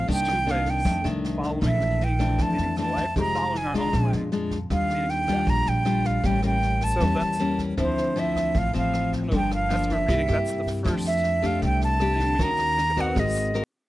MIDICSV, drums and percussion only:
0, 0, Header, 1, 2, 480
1, 0, Start_track
1, 0, Tempo, 384615
1, 102, Time_signature, 4, 2, 24, 8
1, 17021, End_track
2, 0, Start_track
2, 0, Title_t, "Drums"
2, 107, Note_on_c, 9, 36, 53
2, 116, Note_on_c, 9, 38, 23
2, 232, Note_off_c, 9, 36, 0
2, 240, Note_off_c, 9, 38, 0
2, 353, Note_on_c, 9, 37, 55
2, 353, Note_on_c, 9, 38, 23
2, 478, Note_off_c, 9, 37, 0
2, 478, Note_off_c, 9, 38, 0
2, 595, Note_on_c, 9, 38, 21
2, 719, Note_off_c, 9, 38, 0
2, 821, Note_on_c, 9, 36, 23
2, 822, Note_on_c, 9, 38, 22
2, 946, Note_off_c, 9, 36, 0
2, 947, Note_off_c, 9, 38, 0
2, 1062, Note_on_c, 9, 36, 55
2, 1063, Note_on_c, 9, 37, 55
2, 1063, Note_on_c, 9, 38, 22
2, 1187, Note_off_c, 9, 36, 0
2, 1188, Note_off_c, 9, 37, 0
2, 1188, Note_off_c, 9, 38, 0
2, 1306, Note_on_c, 9, 38, 24
2, 1431, Note_off_c, 9, 38, 0
2, 1552, Note_on_c, 9, 38, 22
2, 1677, Note_off_c, 9, 38, 0
2, 1783, Note_on_c, 9, 36, 19
2, 1788, Note_on_c, 9, 38, 22
2, 1908, Note_off_c, 9, 36, 0
2, 1913, Note_off_c, 9, 38, 0
2, 2021, Note_on_c, 9, 36, 57
2, 2027, Note_on_c, 9, 37, 56
2, 2027, Note_on_c, 9, 38, 24
2, 2146, Note_off_c, 9, 36, 0
2, 2151, Note_off_c, 9, 37, 0
2, 2151, Note_off_c, 9, 38, 0
2, 2263, Note_on_c, 9, 38, 22
2, 2388, Note_off_c, 9, 38, 0
2, 2508, Note_on_c, 9, 38, 22
2, 2633, Note_off_c, 9, 38, 0
2, 2741, Note_on_c, 9, 36, 21
2, 2744, Note_on_c, 9, 37, 54
2, 2744, Note_on_c, 9, 38, 20
2, 2865, Note_off_c, 9, 36, 0
2, 2869, Note_off_c, 9, 37, 0
2, 2869, Note_off_c, 9, 38, 0
2, 2972, Note_on_c, 9, 38, 25
2, 2978, Note_on_c, 9, 36, 53
2, 3096, Note_off_c, 9, 38, 0
2, 3103, Note_off_c, 9, 36, 0
2, 3217, Note_on_c, 9, 38, 24
2, 3342, Note_off_c, 9, 38, 0
2, 3455, Note_on_c, 9, 37, 47
2, 3455, Note_on_c, 9, 38, 20
2, 3580, Note_off_c, 9, 37, 0
2, 3580, Note_off_c, 9, 38, 0
2, 3701, Note_on_c, 9, 36, 21
2, 3703, Note_on_c, 9, 38, 21
2, 3826, Note_off_c, 9, 36, 0
2, 3828, Note_off_c, 9, 38, 0
2, 3941, Note_on_c, 9, 38, 22
2, 3943, Note_on_c, 9, 36, 56
2, 4066, Note_off_c, 9, 38, 0
2, 4068, Note_off_c, 9, 36, 0
2, 4182, Note_on_c, 9, 37, 57
2, 4182, Note_on_c, 9, 38, 21
2, 4307, Note_off_c, 9, 37, 0
2, 4307, Note_off_c, 9, 38, 0
2, 4430, Note_on_c, 9, 38, 21
2, 4555, Note_off_c, 9, 38, 0
2, 4667, Note_on_c, 9, 36, 20
2, 4671, Note_on_c, 9, 38, 20
2, 4792, Note_off_c, 9, 36, 0
2, 4796, Note_off_c, 9, 38, 0
2, 4908, Note_on_c, 9, 36, 52
2, 4908, Note_on_c, 9, 37, 55
2, 4908, Note_on_c, 9, 38, 22
2, 5033, Note_off_c, 9, 36, 0
2, 5033, Note_off_c, 9, 37, 0
2, 5033, Note_off_c, 9, 38, 0
2, 5153, Note_on_c, 9, 38, 24
2, 5278, Note_off_c, 9, 38, 0
2, 5390, Note_on_c, 9, 38, 21
2, 5515, Note_off_c, 9, 38, 0
2, 5629, Note_on_c, 9, 36, 21
2, 5630, Note_on_c, 9, 38, 21
2, 5753, Note_off_c, 9, 36, 0
2, 5755, Note_off_c, 9, 38, 0
2, 5870, Note_on_c, 9, 36, 50
2, 5870, Note_on_c, 9, 37, 53
2, 5870, Note_on_c, 9, 38, 21
2, 5995, Note_off_c, 9, 36, 0
2, 5995, Note_off_c, 9, 37, 0
2, 5995, Note_off_c, 9, 38, 0
2, 6111, Note_on_c, 9, 38, 20
2, 6236, Note_off_c, 9, 38, 0
2, 6358, Note_on_c, 9, 38, 21
2, 6483, Note_off_c, 9, 38, 0
2, 6586, Note_on_c, 9, 37, 57
2, 6586, Note_on_c, 9, 38, 21
2, 6587, Note_on_c, 9, 36, 21
2, 6711, Note_off_c, 9, 36, 0
2, 6711, Note_off_c, 9, 37, 0
2, 6711, Note_off_c, 9, 38, 0
2, 6824, Note_on_c, 9, 38, 21
2, 6825, Note_on_c, 9, 36, 52
2, 6949, Note_off_c, 9, 38, 0
2, 6950, Note_off_c, 9, 36, 0
2, 7067, Note_on_c, 9, 38, 23
2, 7191, Note_off_c, 9, 38, 0
2, 7309, Note_on_c, 9, 37, 47
2, 7309, Note_on_c, 9, 38, 21
2, 7433, Note_off_c, 9, 37, 0
2, 7433, Note_off_c, 9, 38, 0
2, 7544, Note_on_c, 9, 36, 21
2, 7545, Note_on_c, 9, 38, 22
2, 7669, Note_off_c, 9, 36, 0
2, 7670, Note_off_c, 9, 38, 0
2, 7783, Note_on_c, 9, 36, 52
2, 7785, Note_on_c, 9, 38, 23
2, 7908, Note_off_c, 9, 36, 0
2, 7909, Note_off_c, 9, 38, 0
2, 8016, Note_on_c, 9, 37, 50
2, 8016, Note_on_c, 9, 38, 22
2, 8141, Note_off_c, 9, 37, 0
2, 8141, Note_off_c, 9, 38, 0
2, 8268, Note_on_c, 9, 38, 22
2, 8392, Note_off_c, 9, 38, 0
2, 8498, Note_on_c, 9, 38, 22
2, 8501, Note_on_c, 9, 36, 23
2, 8623, Note_off_c, 9, 38, 0
2, 8626, Note_off_c, 9, 36, 0
2, 8739, Note_on_c, 9, 37, 52
2, 8739, Note_on_c, 9, 38, 23
2, 8743, Note_on_c, 9, 36, 51
2, 8864, Note_off_c, 9, 37, 0
2, 8864, Note_off_c, 9, 38, 0
2, 8868, Note_off_c, 9, 36, 0
2, 8982, Note_on_c, 9, 38, 22
2, 9107, Note_off_c, 9, 38, 0
2, 9223, Note_on_c, 9, 38, 19
2, 9348, Note_off_c, 9, 38, 0
2, 9465, Note_on_c, 9, 36, 21
2, 9467, Note_on_c, 9, 38, 21
2, 9590, Note_off_c, 9, 36, 0
2, 9592, Note_off_c, 9, 38, 0
2, 9706, Note_on_c, 9, 36, 55
2, 9706, Note_on_c, 9, 37, 60
2, 9706, Note_on_c, 9, 38, 24
2, 9831, Note_off_c, 9, 36, 0
2, 9831, Note_off_c, 9, 37, 0
2, 9831, Note_off_c, 9, 38, 0
2, 9954, Note_on_c, 9, 38, 22
2, 10079, Note_off_c, 9, 38, 0
2, 10193, Note_on_c, 9, 38, 24
2, 10317, Note_off_c, 9, 38, 0
2, 10429, Note_on_c, 9, 36, 21
2, 10438, Note_on_c, 9, 37, 53
2, 10438, Note_on_c, 9, 38, 22
2, 10554, Note_off_c, 9, 36, 0
2, 10562, Note_off_c, 9, 37, 0
2, 10562, Note_off_c, 9, 38, 0
2, 10664, Note_on_c, 9, 38, 22
2, 10667, Note_on_c, 9, 36, 55
2, 10788, Note_off_c, 9, 38, 0
2, 10792, Note_off_c, 9, 36, 0
2, 10908, Note_on_c, 9, 38, 21
2, 11033, Note_off_c, 9, 38, 0
2, 11151, Note_on_c, 9, 37, 55
2, 11151, Note_on_c, 9, 38, 21
2, 11276, Note_off_c, 9, 37, 0
2, 11276, Note_off_c, 9, 38, 0
2, 11388, Note_on_c, 9, 36, 22
2, 11390, Note_on_c, 9, 38, 21
2, 11513, Note_off_c, 9, 36, 0
2, 11515, Note_off_c, 9, 38, 0
2, 11630, Note_on_c, 9, 36, 59
2, 11634, Note_on_c, 9, 38, 21
2, 11755, Note_off_c, 9, 36, 0
2, 11759, Note_off_c, 9, 38, 0
2, 11871, Note_on_c, 9, 37, 52
2, 11871, Note_on_c, 9, 38, 22
2, 11996, Note_off_c, 9, 37, 0
2, 11996, Note_off_c, 9, 38, 0
2, 12103, Note_on_c, 9, 38, 23
2, 12227, Note_off_c, 9, 38, 0
2, 12348, Note_on_c, 9, 36, 21
2, 12351, Note_on_c, 9, 38, 21
2, 12473, Note_off_c, 9, 36, 0
2, 12476, Note_off_c, 9, 38, 0
2, 12587, Note_on_c, 9, 36, 61
2, 12589, Note_on_c, 9, 37, 58
2, 12589, Note_on_c, 9, 38, 23
2, 12712, Note_off_c, 9, 36, 0
2, 12714, Note_off_c, 9, 37, 0
2, 12714, Note_off_c, 9, 38, 0
2, 12834, Note_on_c, 9, 38, 24
2, 12959, Note_off_c, 9, 38, 0
2, 13073, Note_on_c, 9, 38, 20
2, 13197, Note_off_c, 9, 38, 0
2, 13308, Note_on_c, 9, 36, 20
2, 13316, Note_on_c, 9, 38, 21
2, 13433, Note_off_c, 9, 36, 0
2, 13440, Note_off_c, 9, 38, 0
2, 13548, Note_on_c, 9, 36, 60
2, 13555, Note_on_c, 9, 37, 57
2, 13555, Note_on_c, 9, 38, 24
2, 13673, Note_off_c, 9, 36, 0
2, 13679, Note_off_c, 9, 37, 0
2, 13679, Note_off_c, 9, 38, 0
2, 13791, Note_on_c, 9, 38, 22
2, 13916, Note_off_c, 9, 38, 0
2, 14024, Note_on_c, 9, 38, 25
2, 14149, Note_off_c, 9, 38, 0
2, 14267, Note_on_c, 9, 36, 20
2, 14270, Note_on_c, 9, 37, 55
2, 14270, Note_on_c, 9, 38, 23
2, 14391, Note_off_c, 9, 36, 0
2, 14395, Note_off_c, 9, 37, 0
2, 14395, Note_off_c, 9, 38, 0
2, 14503, Note_on_c, 9, 38, 24
2, 14505, Note_on_c, 9, 36, 53
2, 14628, Note_off_c, 9, 38, 0
2, 14630, Note_off_c, 9, 36, 0
2, 14741, Note_on_c, 9, 38, 22
2, 14866, Note_off_c, 9, 38, 0
2, 14975, Note_on_c, 9, 37, 57
2, 14975, Note_on_c, 9, 38, 21
2, 15100, Note_off_c, 9, 37, 0
2, 15100, Note_off_c, 9, 38, 0
2, 15222, Note_on_c, 9, 38, 21
2, 15223, Note_on_c, 9, 36, 24
2, 15346, Note_off_c, 9, 38, 0
2, 15348, Note_off_c, 9, 36, 0
2, 15466, Note_on_c, 9, 36, 58
2, 15468, Note_on_c, 9, 38, 23
2, 15591, Note_off_c, 9, 36, 0
2, 15592, Note_off_c, 9, 38, 0
2, 15706, Note_on_c, 9, 37, 53
2, 15706, Note_on_c, 9, 38, 22
2, 15831, Note_off_c, 9, 37, 0
2, 15831, Note_off_c, 9, 38, 0
2, 15951, Note_on_c, 9, 38, 24
2, 16075, Note_off_c, 9, 38, 0
2, 16186, Note_on_c, 9, 36, 22
2, 16186, Note_on_c, 9, 38, 23
2, 16311, Note_off_c, 9, 36, 0
2, 16311, Note_off_c, 9, 38, 0
2, 16426, Note_on_c, 9, 36, 54
2, 16427, Note_on_c, 9, 37, 53
2, 16427, Note_on_c, 9, 38, 22
2, 16550, Note_off_c, 9, 36, 0
2, 16552, Note_off_c, 9, 37, 0
2, 16552, Note_off_c, 9, 38, 0
2, 16667, Note_on_c, 9, 38, 25
2, 16792, Note_off_c, 9, 38, 0
2, 16908, Note_on_c, 9, 38, 24
2, 17021, Note_off_c, 9, 38, 0
2, 17021, End_track
0, 0, End_of_file